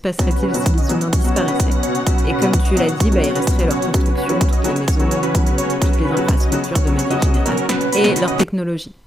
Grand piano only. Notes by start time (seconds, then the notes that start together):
0.18 B2 F#3 B3 C#4 F#4
0.54 B2 F#3 B3 C#4 F#4
0.89 B2 F#3 B3 C#4 F#4
1.24 B2 F#3 B3 C#4 F#4
1.59 B2 F#3 B3 C#4 F#4
2.06 B2 F#3 B3 C#4 F#4
2.41 B2 F#3 B3 C#4 F#4
2.76 B2 F#3 B3 C#4 F#4
3.11 B2 F#3 B3 C#4 F#4
3.47 B2 F#3 B3 C#4 F#4
3.93 C#3 F#3 B3 C#4 F#4
4.29 C#3 F#3 B3 C#4 F#4
4.64 C#3 F#3 B3 C#4 F#4
4.99 C#3 F#3 B3 C#4 F#4
5.34 C#3 F#3 B3 C#4 F#4
5.81 C#3 F#3 B3 C#4 F#4
6.16 C#3 F#3 B3 C#4 F#4
6.51 C#3 F#3 B3 C#4 F#4
6.86 C#3 F#3 B3 C#4 F#4
7.10 C#3 F#3 B3 C#4 F#4
7.45 B2 F#3 B3 C#4 F#4
7.68 B2 F#3 B3 C#4 F#4
8.04 B2 F#3 B3 C#4 F#4
8.39 B2 F#3 B3 C#4 F#4